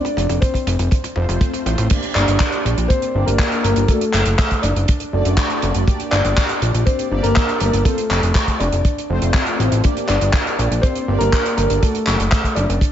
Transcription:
Already playing: grand piano D4 D5
0.05 closed hi-hat, mid tom
0.17 analog synth bass F1, closed hi-hat, mid tom
0.29 analog synth bass F1, closed hi-hat, mid tom
0.40 grand piano C4 C5, kick, closed hi-hat, mid tom
0.54 kick, closed hi-hat, mid tom
0.67 analog synth bass F1, closed hi-hat, mid tom
0.79 analog synth bass F1, closed hi-hat, mid tom
0.91 kick, closed hi-hat, mid tom
1.04 closed hi-hat, mid tom
1.16 analog synth bass F1, analog polysynth A3 C4 F4 C5, mid tom
1.29 analog synth bass F1, analog polysynth A3 C4 F4 C5, closed hi-hat, mid tom
1.41 kick, closed hi-hat, mid tom
1.53 closed hi-hat, mid tom
1.66 analog synth bass A1, analog polysynth A3 C4 F4 C5, closed hi-hat, mid tom
1.78 analog synth bass A1, closed hi-hat, mid tom
1.90 analog polysynth A#3 D4 G4 D5, kick, closed hi-hat, crash
2.03 closed hi-hat
2.14 analog synth bass G1, grand piano D4 D5, clap, closed hi-hat
2.28 analog synth bass G1, closed hi-hat
2.40 kick, clap, closed hi-hat
2.52 closed hi-hat
2.65 analog synth bass A#1, closed hi-hat
2.77 analog synth bass A#1, closed hi-hat
2.88 grand piano C4 C5, kick, closed hi-hat
3.02 closed hi-hat
3.15 analog synth bass G1, analog polysynth A#3 D4 G4 D5
3.26 analog synth bass G1, grand piano A#3 A#4, closed hi-hat
3.39 kick, clap, closed hi-hat
3.52 closed hi-hat
3.63 analog synth bass G1, grand piano A#3 A#4, closed hi-hat
3.76 analog synth bass G1, closed hi-hat
3.88 analog polysynth A3 D4 F#4 D5, grand piano A3 A4, kick, closed hi-hat
4.01 closed hi-hat
4.14 analog synth bass F#1, clap, closed hi-hat
4.25 analog synth bass F#1, closed hi-hat
4.39 kick, clap, closed hi-hat
4.51 kick, closed hi-hat
4.62 analog synth bass F#1, grand piano D4 D5, closed hi-hat
4.76 analog synth bass F#1, closed hi-hat
4.88 kick, closed hi-hat
5.00 closed hi-hat
5.13 analog synth bass F#1, analog polysynth A3 D4 F#4 D5
5.25 analog synth bass F#1, closed hi-hat
5.37 kick, clap, closed hi-hat
5.50 closed hi-hat
5.62 analog synth bass F#1, closed hi-hat
5.75 analog synth bass F#1, closed hi-hat
5.88 analog polysynth A#3 D4 G4 D5, kick, closed hi-hat
6.00 closed hi-hat
6.11 analog synth bass G1, grand piano D4 D5, clap, closed hi-hat
6.25 analog synth bass G1, closed hi-hat
6.37 kick, clap, closed hi-hat
6.49 closed hi-hat
6.62 analog synth bass A#1, closed hi-hat
6.74 analog synth bass A#1, closed hi-hat
6.86 grand piano C4 C5, kick, closed hi-hat
6.99 closed hi-hat
7.11 analog synth bass G1, analog polysynth A#3 D4 G4 D5
7.23 analog synth bass G1, grand piano A#3 A#4, closed hi-hat
7.36 kick, clap, closed hi-hat
7.49 closed hi-hat
7.60 analog synth bass G1, grand piano A#3 A#4, closed hi-hat
7.73 analog synth bass G1, closed hi-hat
7.85 analog polysynth A3 C4 F4 C5, grand piano A3 A4, kick, closed hi-hat
7.98 closed hi-hat
8.10 analog synth bass F1, clap, closed hi-hat
8.23 analog synth bass F1, closed hi-hat
8.35 kick, clap, closed hi-hat
8.48 kick, closed hi-hat
8.59 analog synth bass F1, grand piano D4 D5, closed hi-hat
8.72 analog synth bass F1, closed hi-hat
8.85 kick, closed hi-hat
8.98 closed hi-hat
9.10 analog synth bass F1, analog polysynth A3 C4 F4 C5
9.22 analog synth bass F1, closed hi-hat
9.34 kick, clap, closed hi-hat
9.46 closed hi-hat
9.59 analog synth bass A1, closed hi-hat
9.72 analog synth bass A1, closed hi-hat
9.84 analog polysynth A#3 D4 G4 D5, kick, closed hi-hat
9.97 closed hi-hat
10.08 analog synth bass G1, grand piano D4 D5, clap, closed hi-hat
10.21 analog synth bass G1, closed hi-hat
10.33 kick, clap, closed hi-hat
10.47 closed hi-hat
10.59 analog synth bass A#1, closed hi-hat
10.71 analog synth bass A#1, closed hi-hat
10.82 grand piano C4 C5, kick, closed hi-hat
10.95 closed hi-hat
11.08 analog synth bass G1, analog polysynth A#3 D4 G4 D5
11.19 analog synth bass G1, grand piano A#3 A#4, closed hi-hat
11.33 kick, clap, closed hi-hat
11.45 closed hi-hat
11.56 analog synth bass G1, grand piano A#3 A#4, closed hi-hat
11.70 analog synth bass G1, closed hi-hat
11.80 analog polysynth A3 D4 F#4 D5, grand piano A3 A4, kick, closed hi-hat
11.95 closed hi-hat
12.07 analog synth bass F#1, clap, closed hi-hat
12.20 analog synth bass F#1, closed hi-hat
12.32 kick, clap, closed hi-hat
12.44 kick, closed hi-hat
12.55 analog synth bass F#1, grand piano D4 D5, closed hi-hat
12.69 analog synth bass F#1, closed hi-hat
12.81 kick, closed hi-hat

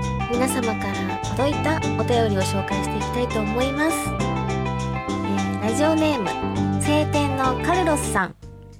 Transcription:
Already playing: picked electric bass C2, clean electric guitar B4
0.04 maracas
0.20 clean electric guitar G4, low agogo, maracas
0.33 picked electric bass G2, nylon-string guitar C4 E4 G4, maracas
0.50 clean electric guitar A4
0.63 clean electric guitar G4, low agogo, maracas
0.80 maracas
0.92 nylon-string guitar C4 E4 G4, clean electric guitar G4, maracas
1.09 clean electric guitar A4, low agogo, maracas
1.23 picked electric bass A1, maracas
1.39 clean electric guitar B4, maracas
1.52 picked electric bass G1, nylon-string guitar C4 E4 G4, clean electric guitar A4, low agogo, maracas
1.70 maracas
1.81 picked electric bass G1, transistor combo organ A3 D4 G4, nylon-string guitar A3 D4 G4, clean electric guitar A4, maracas
1.99 maracas
2.11 nylon-string guitar D4 G4, clean electric guitar G4, low agogo, maracas
2.29 maracas
2.41 clean electric guitar A4, maracas
2.58 low agogo
2.70 picked electric bass D2, nylon-string guitar D4 G4, clean electric guitar B4, maracas
2.87 clean electric guitar A4
3.00 clean electric guitar B4, low agogo, maracas
3.30 nylon-string guitar D4 G4, clean electric guitar C5, maracas
3.46 low agogo, maracas
3.61 clean electric guitar D5, maracas
3.77 maracas
3.88 nylon-string guitar D4 G4, clean electric guitar D5, low agogo, maracas
4.05 picked electric bass B1
4.19 picked electric bass C2, nylon-string guitar E3 C4 E4 G4, transistor combo organ C4 E4, clean electric guitar C5, maracas
4.36 clean electric guitar A4, maracas
4.48 nylon-string guitar C4 E4 G4, clean electric guitar G4, low agogo, maracas
4.66 clean electric guitar B4, maracas
4.79 maracas
4.93 clean electric guitar C5, low agogo
5.08 picked electric bass G2, nylon-string guitar C4 E4 G4, maracas
5.24 clean electric guitar A4
5.37 clean electric guitar G4, low agogo, maracas
5.67 nylon-string guitar C4 E4 G4, clean electric guitar G4, maracas
5.83 clean electric guitar A4, low agogo, maracas
5.97 maracas
6.13 clean electric guitar B4, maracas
6.26 nylon-string guitar G4, clean electric guitar A4, low agogo, maracas
6.30 nylon-string guitar C4
6.42 picked electric bass G2
6.55 picked electric bass G1, nylon-string guitar G3 D4 G4, transistor combo organ A3 D4, muted clean electric guitar stroke, muted nylon-string guitar stroke, maracas
6.72 maracas
6.85 nylon-string guitar D4, clean electric guitar G4, low agogo, maracas
7.01 maracas
7.14 clean electric guitar A4, maracas
7.30 low agogo
7.44 picked electric bass D2, nylon-string guitar A3 D4 G4, clean electric guitar B4, maracas
7.60 clean electric guitar A4
7.73 clean electric guitar B4, low agogo, maracas
8.03 nylon-string guitar A3 D4 G4, muted clean electric guitar stroke, maracas

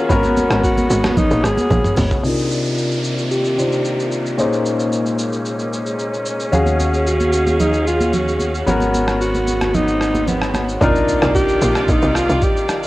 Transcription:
Already playing: grand piano C#4 F4 F#4 A#4, string section F#4
0.09 log drum bass G#1, string section G#3 B3, grand piano B3 C#4 F#4 A#4, kick, shaker
0.23 high conga, shaker
0.37 high conga, shaker
0.50 log drum bass G#1, cross-stick, shaker
0.64 alto saxophone F#4, kick, shaker
0.77 high conga, shaker
0.90 log drum bass G#1, shaker
1.04 cross-stick, snare, high conga, shaker
1.17 alto saxophone D#4, kick, low conga, shaker
1.31 log drum bass A#1, shaker
1.44 log drum bass G#1, alto saxophone G#4, cross-stick, shaker
1.57 high conga, shaker
1.70 log drum bass A#1, kick, high tom, low conga, shaker
1.84 mid tom, shaker
1.96 log drum bass G#1, mid tom, open hi-hat, high conga, shaker
2.11 floor tom, shaker
2.23 grand piano C3 D4 D#4 F4 A#4, string section C3 D#3 A#3 F4 D5, downlifter, shaker
2.38 shaker
2.51 shaker
2.65 shaker
2.78 shaker
2.91 shaker
3.04 shaker
3.18 shaker
3.31 alto saxophone G4, shaker
3.45 shaker
3.58 grand piano C3 D4 D#4 F4 C5, shaker
3.72 shaker
3.85 shaker
3.99 shaker
4.12 shaker
4.26 shaker
4.38 grand piano A#2 C#4 D#4 G#4 C5, string section G#3 C#4, shaker
4.53 shaker
4.66 shaker
4.79 shaker
4.92 shaker
5.06 shaker
5.19 shaker
5.33 shaker
5.45 shaker
5.59 shaker
5.73 shaker
5.86 shaker
5.99 shaker
6.14 shaker
6.26 shaker
6.40 shaker
6.52 analog synth bass D#2, string section D#3 F#4 G#4 F5, grand piano C#4 F#4 G#4 F5, swell, low conga, shaker
6.66 high conga, shaker
6.80 high conga, shaker
6.94 shaker
7.06 alto saxophone F#4, shaker
7.20 high conga, shaker
7.33 shaker
7.47 high conga, shaker
7.60 alto saxophone D#4, low conga, shaker
7.73 shaker
7.87 alto saxophone F4, shaker
8.01 high conga, shaker
8.13 alto saxophone F#4, low conga, shaker
8.28 shaker
8.40 high conga, shaker
8.54 shaker
8.66 analog synth bass G#1, string section G#3 B3, grand piano B3 C#4 F#4 A#4, low conga, shaker
8.80 high conga, shaker
8.94 high conga, shaker
9.08 cross-stick, shaker
9.21 alto saxophone F#4, shaker
9.35 high conga, shaker
9.47 high conga, shaker
9.61 cross-stick, high conga, shaker
9.74 alto saxophone D#4, low conga, shaker
9.88 shaker
10.01 cross-stick, shaker
10.15 high conga, shaker
10.28 alto saxophone B3, low conga, shaker
10.42 cross-stick, shaker
10.54 cross-stick, high conga, shaker
10.69 shaker
10.81 log drum bass C2, string section C3 D#3 A#3 F4 D5, grand piano D4 D#4 F4 A#4, kick, impact, shaker
10.95 shaker
11.08 shaker
11.22 log drum bass C2, cross-stick, shaker
11.35 alto saxophone G4, kick, shaker
11.49 shaker
11.62 log drum bass A#1, shaker
11.75 cross-stick, shaker
11.88 log drum bass A#1, alto saxophone D#4, kick, shaker
12.02 log drum bass C2, shaker
12.15 alto saxophone F4, cross-stick, shaker
12.29 log drum bass C2, shaker
12.42 alto saxophone G4, kick, shaker
12.57 shaker
12.69 cross-stick, shaker
12.83 shaker

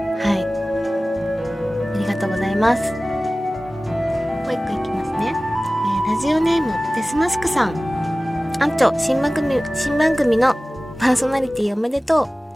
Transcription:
Already playing: harp A1 E2 G#3 A3 E4 G#4, flute E5
0.14 harp G#4, flute C#5
0.35 harp E4
0.55 harp G#4
0.76 harp E4
0.96 harp A3
1.16 harp E2
1.38 harp D2, flute B4
1.59 harp A2
1.80 harp A3, flute D5
2.00 harp D4
2.20 harp F#4
2.40 harp D4
2.61 harp F#4, flute E5
2.83 harp D4
3.02 harp F#4, flute F#5
3.23 harp D4
3.44 harp A3
3.65 harp A2
3.86 harp E2, flute E5
4.07 harp B2
4.28 harp A3, flute G5
4.50 harp D4
4.72 harp F#4
4.93 harp D4
5.13 harp D2, flute A5
5.35 harp A2
5.55 harp A3, flute B5
5.77 harp D4
5.98 harp F#4
6.19 harp D4
6.40 harp G1, flute A5
6.62 harp D2
6.83 harp B3
7.05 harp D4
7.27 harp F#4, flute G5
7.50 harp D4
7.72 harp A1, flute G5
7.95 harp E2
8.20 harp B3
8.44 harp D4
8.67 harp E4, flute E5
8.93 harp D4
9.14 harp D2 A3 C#4 F#4 E5, flute D5
10.68 flute A4
11.19 flute B4

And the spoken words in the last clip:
はい。ありがとうございます。もう一個いきますね、えー、ラジオネームデスマスクさん。アンチョ新番組新番組のパーソナリティおめでとう